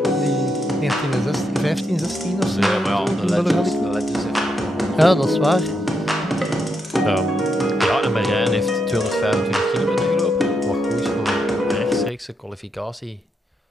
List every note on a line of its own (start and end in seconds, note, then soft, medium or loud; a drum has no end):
0.00 3.45 D#3 medium
0.00 1.24 G#4 medium
0.00 1.56 B4 medium
0.00 1.53 C#5 medium
0.00 0.10 D#5 loud
0.04 0.50 D#1 loud
0.04 3.46 C#4 medium
0.04 3.47 F#4 medium
0.04 kick loud
0.04 closed hi-hat medium
0.04 crash loud
0.26 closed hi-hat medium
0.48 0.60 F#1 loud
0.48 closed hi-hat soft
0.55 0.69 D#1 loud
0.55 closed hi-hat medium
0.62 closed hi-hat medium
0.70 0.90 D#1 loud
0.70 kick medium
0.70 closed hi-hat medium
0.91 clap loud
0.91 closed hi-hat medium
1.13 1.33 D#1 loud
1.13 kick medium
1.13 closed hi-hat medium
1.34 1.55 D#1 loud
1.34 kick loud
1.34 closed hi-hat medium
1.56 2.01 D#1 loud
1.56 kick medium
1.56 closed hi-hat medium
1.77 closed hi-hat medium
1.99 2.40 D#2 loud
1.99 closed hi-hat medium
1.99 open hi-hat medium
2.05 closed hi-hat medium
2.10 closed hi-hat medium
2.15 closed hi-hat medium
2.21 closed hi-hat medium
2.42 2.63 D#1 loud
2.42 kick medium
2.42 closed hi-hat medium
2.64 clap loud
2.64 closed hi-hat medium
2.85 3.06 D#1 loud
2.85 kick medium
2.85 closed hi-hat medium
3.07 3.48 D#1 loud
3.07 kick loud
3.07 closed hi-hat medium
3.28 closed hi-hat medium
3.49 4.12 C#2 loud
3.49 4.98 C#3 medium
3.49 4.99 G#3 medium
3.49 4.99 F4 medium
3.49 kick loud
3.49 closed hi-hat medium
3.72 closed hi-hat medium
3.93 closed hi-hat soft
4.01 closed hi-hat medium
4.08 closed hi-hat medium
4.15 4.56 C#2 loud
4.15 kick medium
4.15 closed hi-hat medium
4.36 clap loud
4.36 closed hi-hat medium
4.58 4.79 C#2 loud
4.58 kick medium
4.58 closed hi-hat medium
4.80 5.00 C#2 loud
4.80 kick loud
4.80 closed hi-hat medium
5.00 5.68 G#1 loud
5.00 5.22 C#3 medium
5.00 5.20 G#3 soft
5.00 5.23 F4 medium
5.00 kick loud
5.00 closed hi-hat medium
5.21 6.91 G#3 medium
5.21 6.92 D#4 medium
5.21 6.93 B4 medium
5.21 closed hi-hat medium
5.44 closed hi-hat medium
5.52 closed hi-hat medium
5.59 closed hi-hat medium
5.66 5.78 G#2 loud
5.66 closed hi-hat medium
5.77 5.87 G#1 loud
5.88 6.21 G#1 loud
5.88 kick medium
5.88 closed hi-hat medium
6.09 clap loud
6.09 closed hi-hat medium
6.20 6.30 B1 loud
6.31 6.51 G#1 loud
6.31 kick medium
6.31 closed hi-hat soft
6.38 cross-stick medium
6.38 closed hi-hat soft
6.45 closed hi-hat medium
6.52 6.73 G#1 loud
6.52 kick loud
6.52 closed hi-hat medium
6.60 closed hi-hat medium
6.67 closed hi-hat medium
6.74 closed hi-hat medium
6.79 closed hi-hat medium
6.85 closed hi-hat medium
6.90 10.36 D#3 medium
6.90 closed hi-hat medium
6.95 7.40 D#1 loud
6.95 10.37 C#4 medium
6.95 10.37 F#4 medium
6.95 8.68 D#5 loud
6.95 kick loud
6.95 closed hi-hat medium
7.17 closed hi-hat medium
7.28 8.25 C#5 medium
7.39 7.51 F#1 loud
7.39 7.81 A#4 medium
7.39 closed hi-hat soft
7.46 7.60 D#1 loud
7.46 closed hi-hat medium
7.53 closed hi-hat medium
7.60 7.81 D#1 loud
7.60 9.33 G#4 medium
7.60 kick medium
7.60 closed hi-hat medium
7.82 8.20 A#4 medium
7.82 clap loud
7.82 closed hi-hat medium
8.03 8.24 D#1 loud
8.03 kick medium
8.03 closed hi-hat medium
8.14 9.17 B4 medium
8.25 8.46 D#1 loud
8.25 9.00 C#5 medium
8.25 kick loud
8.25 closed hi-hat medium
8.46 8.91 D#1 loud
8.46 kick loud
8.46 closed hi-hat loud
8.68 10.40 D#5 loud
8.68 closed hi-hat medium
8.90 9.31 D#2 loud
8.90 closed hi-hat medium
8.90 open hi-hat medium
8.95 closed hi-hat medium
9.01 9.97 C#5 medium
9.01 closed hi-hat medium
9.06 closed hi-hat medium
9.11 9.54 A#4 medium
9.11 closed hi-hat medium
9.33 9.54 D#1 loud
9.33 11.05 G#4 medium
9.33 kick medium
9.33 closed hi-hat medium
9.54 9.93 A#4 medium
9.54 clap loud
9.54 closed hi-hat medium
9.76 9.97 D#1 loud
9.76 kick medium
9.76 closed hi-hat medium
9.87 10.90 B4 medium
9.97 10.39 D#1 loud
9.97 10.73 C#5 medium
9.97 kick loud
9.97 closed hi-hat medium
10.19 closed hi-hat medium
10.40 11.03 C#2 loud
10.40 11.88 C#3 medium
10.40 11.89 G#3 medium
10.40 11.90 F4 medium
10.40 12.09 D#5 loud
10.40 kick loud
10.40 closed hi-hat medium
10.62 closed hi-hat medium
10.73 11.70 C#5 medium
10.84 11.27 A#4 medium
10.84 closed hi-hat soft
10.91 closed hi-hat medium
10.98 closed hi-hat medium
11.05 11.47 C#2 loud
11.05 12.09 G#4 medium
11.05 kick medium
11.05 closed hi-hat medium
11.27 11.66 A#4 medium
11.27 clap loud
11.27 closed hi-hat medium
11.49 11.69 C#2 loud
11.49 kick medium
11.49 closed hi-hat medium
11.60 12.09 B4 medium
11.70 11.91 C#2 loud
11.70 12.09 C#5 medium
11.70 kick loud
11.70 closed hi-hat medium
11.91 12.09 C#2 loud
11.91 12.09 C#3 medium
11.91 12.09 G#3 soft
11.91 12.09 F4 medium
11.91 kick medium
11.91 closed hi-hat loud